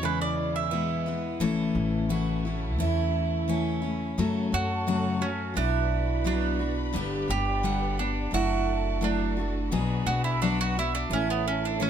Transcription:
0.02 E2 B2 C#3 E3 G#3 B3 E4 B4
0.22 D5
0.56 E5
0.72 E3 G#3 B3 E4
1.06 E3 G#3 B3 E4
1.40 A1 A2 C#3 E3 A3 C#4 E4 A4
1.75 A1
2.09 E3 A3 C#4 E4 F#4
2.45 A3 C#4 E4
2.79 E2 E3 A3 C#4 E4
3.48 E3 A3 C#4 E4
3.82 A3 C#4 E4
4.17 F#2 C#3 F#3 A3 C#4 F#4 A4 C#5 A5
4.52 F#2 F#3 A3 C#4 F#4
4.87 F#2 C#3 F#3 A3 C#4 F#4
5.21 F#3 A3 C#4 F#4
5.54 B1 F#3 B3 D4 E4 F#4 B4 D5 B5
6.24 B2 F#3 B3 D4 F#4
6.59 B3 D4 F#4
6.93 G1 G2 D3 G3 B3 D4 G4
7.28 G1 G3 B3 D4 G4
7.63 G2 D3 G3 B3 D4 G4 F#5
7.98 G3 B3 D4 G4
8.31 F#1 F#3 A3 D4 E4 F#4 A4 A5
9.01 F#3 A3 D4 F#4
9.37 A3 D4 F#4
9.70 B1 B2 F#3 B3 D4 F#4 G#4 B4 D5 B5
10.06 B1 B3 D4 F#4
10.24 E4
10.42 B2 F#3 B3 D4 F#4
10.61 F#4
10.77 B3 D4 E4 F#4
10.95 D4
11.10 A1 E3 A3 C#4 E4 A4 C#5 A5
11.14 E4
11.30 B3
11.48 C#4
11.65 D4
11.80 A2 E3 A3 C#4 E4

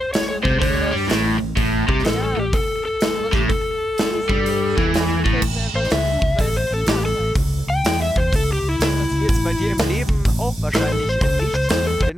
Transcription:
0.00 C5
0.13 C#5, snare, open hi-hat
0.29 C#5
0.43 C2 C3 C5, kick
0.59 D2 D3 C#5, kick, open hi-hat
0.92 G2 G3
1.08 A1 A2, snare, open hi-hat
1.39 A1 A2
1.56 A1 A2, kick, open hi-hat
1.87 C2 C3 G4, kick
1.99 snare
2.04 A1 A2 A4, snare, open hi-hat
2.23 A4
2.36 A1 A2 G4
2.53 A4, kick, open hi-hat
2.85 A4
3.01 snare, open hi-hat
3.32 A1 A2 G4, kick
3.49 A4, kick, open hi-hat
3.98 snare, open hi-hat
4.29 G2 G3, kick
4.46 open hi-hat
4.77 E2 E3, kick
4.94 snare, open hi-hat
5.25 A1 A2, kick
5.42 A1, kick, crash
5.74 A1 C5
5.84 snare
5.90 C#2 E5, snare, open hi-hat
6.22 C#2, kick
6.39 A1 A4, kick, open hi-hat
6.56 C5
6.71 A1 A4
6.86 A1 G4, snare, open hi-hat
7.06 A4
7.19 A1
7.35 C#2, kick, open hi-hat
7.67 C#2 G5
7.84 E2, snare, open hi-hat
8.02 E5
8.16 E2 C5, kick
8.33 C#2 A4, kick, open hi-hat
8.53 G4
8.62 C#2
8.69 E4
8.79 C#2, snare, open hi-hat
8.84 E4
9.11 C#2
9.29 A1, kick, open hi-hat
9.60 A1
9.78 C#2, snare, open hi-hat
10.09 C#2, kick
10.25 A1, kick, open hi-hat
10.58 A1
10.73 A1 C5, snare, open hi-hat
10.92 A4
11.05 A1
11.09 C5
11.21 C#2 C5, kick, open hi-hat
11.39 A4
11.53 C#2 C5
11.69 E2 C5, snare, open hi-hat
11.87 A4
12.01 E2 C5, kick

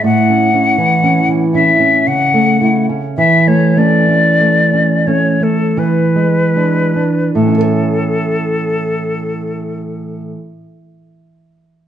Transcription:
0.04 A2 F#5
0.30 C#4
0.54 C#4 E4
0.78 E3
1.03 C#4
1.28 E3
1.54 C#4 E4 E5
1.80 C#4
2.07 C#3 F#5
2.34 A3
2.61 A3 E4
2.89 C#4
3.17 E3 E5
3.47 A3 C#5
3.77 A3 C#4 D5
4.08 C#4
4.40 A3
4.73 C#4
5.07 A3 C#4 C#5
5.41 A3 A4
5.77 E3 B4
6.16 G#3
6.56 G#3 D4
6.96 D4
7.34 A2 A4
7.41 E3
7.47 C#4
7.52 E4
7.58 A4
7.64 C#5

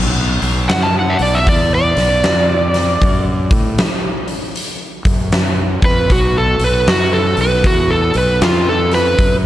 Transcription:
Already playing: B1
0.42 B1, open hi-hat
0.69 F#2 F#5, snare, open hi-hat
0.83 A5
0.99 F#5
1.10 E5
1.19 B1 D5, open hi-hat
1.35 E5
1.47 E2 D5, kick, open hi-hat
1.75 D5
1.97 B1, snare, open hi-hat
2.24 F2, snare, open hi-hat
2.74 snare, open hi-hat
3.01 F#2, kick, open hi-hat
3.51 A2, kick, open hi-hat
3.78 snare, open hi-hat
4.28 open hi-hat
4.56 open hi-hat
5.05 F#2, kick, open hi-hat
5.32 snare, open hi-hat
5.82 F2 B4, kick, open hi-hat
6.10 B1 F#4, kick, open hi-hat
6.37 A4
6.59 B1, open hi-hat
6.64 B4
6.87 F#2 F#4, snare, open hi-hat
7.13 A4
7.37 B1, open hi-hat
7.41 B4
7.64 E2 F#4, kick, open hi-hat
7.91 A4
8.14 B1 B4, open hi-hat
8.41 F2 F4, snare, open hi-hat
8.69 A4
8.92 B4, snare, open hi-hat
9.19 F#2, kick, open hi-hat

